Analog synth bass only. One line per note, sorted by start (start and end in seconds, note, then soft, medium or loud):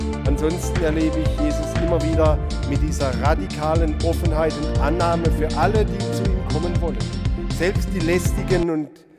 0.00 0.12 D2 medium
0.13 0.24 D2 medium
0.25 0.36 C2 loud
0.38 0.49 C2 medium
0.51 0.62 C2 loud
0.63 0.74 C2 medium
0.76 0.87 G1 loud
0.88 0.99 C2 medium
1.01 1.12 C2 medium
1.13 1.24 C2 medium
1.26 1.37 A1 loud
1.38 1.49 A1 medium
1.51 1.62 A1 medium
1.63 1.74 A1 medium
1.75 1.86 C2 loud
1.88 1.99 C2 medium
2.01 2.12 C2 medium
2.13 2.24 C2 medium
2.26 2.37 D2 loud
2.38 2.49 D2 medium
2.51 2.62 A1 medium
2.63 2.74 D2 medium
2.76 2.87 D2 loud
2.88 2.99 D2 medium
3.01 3.12 D2 loud
3.13 3.24 D2 medium
3.25 3.36 D2 loud
3.38 3.49 D2 medium
3.50 3.61 D2 loud
3.63 3.74 D2 medium
3.75 3.86 D2 loud
3.88 3.99 D2 medium
4.00 4.12 D2 medium
4.13 4.24 D2 medium
4.25 4.36 A#1 loud
4.38 4.49 A#1 medium
4.50 4.62 A#1 loud
4.63 4.74 A#1 medium
4.75 4.86 F2 loud
4.88 4.99 A#1 medium
5.00 5.11 A#1 medium
5.13 5.24 A#1 medium
5.25 5.36 F1 loud
5.38 5.49 F1 medium
5.50 5.61 F1 medium
5.63 5.74 F1 medium
5.75 5.86 A#2 loud
5.88 5.99 A#2 medium
6.00 6.11 A#2 loud
6.13 6.24 A#2 medium
6.25 6.37 F1 loud
6.38 6.49 F1 medium
6.50 6.61 C2 medium
6.63 6.74 F1 medium
6.75 6.86 F1 loud
6.88 6.99 F1 medium
7.00 7.11 F1 loud
7.13 7.24 F1 medium
7.25 7.36 F1 loud
7.38 7.49 F1 medium
7.50 7.61 F1 loud
7.63 7.74 F1 medium
7.75 7.86 F1 loud
7.88 7.99 F1 medium
8.00 8.12 F1 medium
8.13 8.24 F1 medium
8.25 8.36 E1 loud
8.38 8.49 E1 medium
8.50 8.61 E1 loud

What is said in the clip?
Ansonsten erlebe ich Jesus immer wieder mit dieser radikalen Offenheit und Annahme für alle, die zu ihm kommen wollen. Selbst die lästigen und